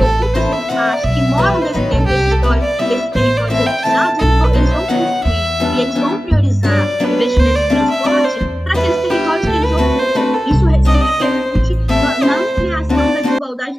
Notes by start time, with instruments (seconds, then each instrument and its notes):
0.00 upright bass A1, violin A4
0.22 violin B4
0.34 steel-string acoustic guitar E3 A3 C4 E4, violin C5
0.53 violin E5
0.69 steel-string acoustic guitar E3 A3 C4 E4, violin F#5
0.93 violin D5
1.04 upright bass B1, violin E5
1.38 steel-string acoustic guitar E3 G3 B3 E4, violin B4
1.62 violin C5
1.73 upright bass A1, steel-string acoustic guitar D#3 F#3 B3 D#4, violin B4
1.91 upright bass B1, violin A4
2.06 upright bass C2, violin G4
2.31 violin A4
2.43 steel-string acoustic guitar G3 B3 C4 E4, violin B4
2.61 violin D5
2.79 steel-string acoustic guitar G3 B3 C4 E4, violin E5
3.14 upright bass A1, violin C5
3.37 violin D5
3.50 steel-string acoustic guitar E3 A3 C4 E4, violin E5
3.67 violin G5
3.83 steel-string acoustic guitar E3 A3 C4 E4, violin A5
4.19 upright bass B1, violin A4
4.44 violin B4
4.53 steel-string acoustic guitar D#3 F#3 B3 D#4, violin C5
4.72 violin E5
4.89 steel-string acoustic guitar D#3 F#3 B3 D#4, violin F#5
5.24 upright bass E2, violin E5
5.60 steel-string acoustic guitar E3 G3 B3 D4
5.95 steel-string acoustic guitar E3 G3 B3 D4
6.31 upright bass G2
6.63 steel-string acoustic guitar F#3 G3 B3 D4
6.70 violin D5
7.00 steel-string acoustic guitar F#3 G3 B3 D4
7.04 violin B4
7.36 upright bass D2, violin C5
7.56 violin D5
7.70 steel-string acoustic guitar G3 A3 C4 D4
7.90 violin E5
8.04 steel-string acoustic guitar G3 A3 C4 D4, violin D5
8.25 violin C5
8.41 upright bass E2
8.74 steel-string acoustic guitar G3 B3 D4 E4, violin B4
9.10 steel-string acoustic guitar G3 B3 D4 E4, violin G4
9.43 upright bass D2, violin A4
9.64 violin B4
9.78 steel-string acoustic guitar A3 C4 D4 F#4
9.99 violin C5
10.15 steel-string acoustic guitar A3 C4 D4 F#4, violin B4
10.34 violin A4
10.51 upright bass C2
10.85 steel-string acoustic guitar C4 D4 D#4 G4, violin D#5
10.95 violin D5
11.01 violin D#5
11.20 steel-string acoustic guitar C4 D4 D#4 G4, violin C5
11.55 upright bass A1
11.89 steel-string acoustic guitar A3 C4 E4 G4, violin E5
12.22 steel-string acoustic guitar A3 C4 E4 G4, violin C5
12.57 upright bass D2
12.89 steel-string acoustic guitar A3 C4 D4 F#4
12.95 violin D5
13.23 steel-string acoustic guitar A3 C4 D4 F#4
13.29 violin C5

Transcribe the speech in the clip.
ocupam esses espaços, que moram desse, dentro desse história, desses territórios elitizados, eles vão, eles vão construir e eles vão priorizar investimentos de transporte para aqueles territórios que eles ocupam. Isso se repercute na ampliação da desigualdade